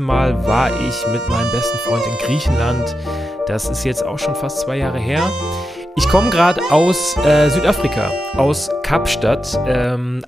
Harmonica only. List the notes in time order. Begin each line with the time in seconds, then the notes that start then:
0.46 A#4
1.29 D5
1.89 C5
2.47 A#4
2.86 A4
5.16 C5
5.97 D5
6.58 C5
7.17 A#4
7.77 G4